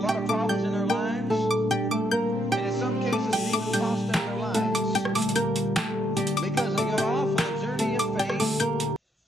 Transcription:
Already playing: A#2 G3 D4
0.09 G3 G4 G5
0.29 A3 A4 D6
0.49 G3 G4 G6
0.89 A#3 A#4 G5
1.30 A3 A4
1.51 D6
1.71 G3 G4 G5, swell
1.91 A3 A4 D6
2.11 A#3 A#4 G6
2.52 G3 G4 G5
3.12 A3 A4 D6
3.33 A#2 D3 G3 G4 G5, closed hi-hat, crash
3.53 A3 A4 D6, closed hi-hat
3.73 G3 G4 G6, closed hi-hat
4.14 A#3 A#4 G5, snare, clap, closed hi-hat
4.54 A3 A4, closed hi-hat
4.75 D6, closed hi-hat
4.95 G3 G4 G5, closed hi-hat
5.05 cross-stick
5.15 A3 A4 D6, closed hi-hat, open hi-hat
5.22 closed hi-hat
5.29 closed hi-hat
5.35 A#3 A#4 G6, closed hi-hat
5.56 closed hi-hat
5.76 A3 A4 G5, snare, clap, closed hi-hat
6.16 G3 G4, closed hi-hat
6.27 closed hi-hat
6.37 D6, closed hi-hat
6.57 A#2 D3 G3 G4 G5, closed hi-hat
6.78 A3 A4 D6, closed hi-hat
6.98 G3 G4 G6, closed hi-hat
7.38 A#3 A#4 G5, snare, clap, closed hi-hat
7.79 A3 A4, closed hi-hat
7.99 D6, closed hi-hat
8.19 G3 G4 G5, closed hi-hat
8.30 cross-stick
8.40 A3 A4 D6, open hi-hat
8.60 A#3 A#4 G6, closed hi-hat
8.80 closed hi-hat

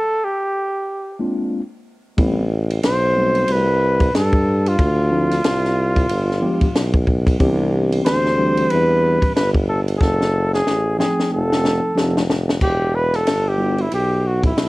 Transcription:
Already playing: A4
0.24 G4
1.19 G#3 A#3 C4 D4 F4
2.17 A1 G3 A3 B3 C4 E4, kick, ride
2.70 ride
2.83 B1 C5, snare, hi-hat pedal, ride
3.15 G3 A3 C4 F#4
3.35 ride
3.48 C2, ride
3.52 B4
4.00 kick, ride
4.14 G2 A4, snare, hi-hat pedal, ride
4.33 kick
4.66 F4, ride
4.79 D2, kick, ride
5.10 F3 A3 C4 D4 E4
5.31 snare, ride
5.44 C2, snare, hi-hat pedal, ride
5.65 snare
5.96 kick, ride
6.09 G1, ride
6.31 snare
6.41 F3 G#3 B3 D4 G4
6.61 kick, ride
6.75 B1, snare, hi-hat pedal, ride
6.94 kick
7.07 kick
7.27 kick, ride
7.39 C2 E3 B3 C4 D4 G4, kick, ride
7.92 ride
8.05 D2 C5, snare, hi-hat pedal, ride
8.26 snare
8.37 E3 G3 C4 D4 G4
8.57 ride
8.70 E2 B4, ride
9.22 G1, kick, ride
9.35 G1 B4, snare, hi-hat pedal, ride
9.54 kick
9.69 A4
9.88 ride
9.97 F#1 G#4 A4, kick
10.02 snare
10.21 snare
10.54 G#4, snare
10.66 A1, snare
10.98 F3 A3 C4 D#4 G#4 G5, snare
11.20 snare
11.31 F1 A4
11.52 snare
11.65 snare
11.83 F1
11.95 F1 F3 A3 C4 D#4 G4, snare
12.17 snare
12.30 snare
12.49 snare
12.61 E1 G4, kick, crash
12.95 B4
13.14 A4, snare, ride
13.26 G1, snare, hi-hat pedal, ride
13.48 G4
13.58 G3 B3 D4 E4 F#4
13.78 E4, ride
13.92 B1 G4, ride
14.27 F#4
14.43 E4, kick, ride
14.57 B1, snare, hi-hat pedal, ride

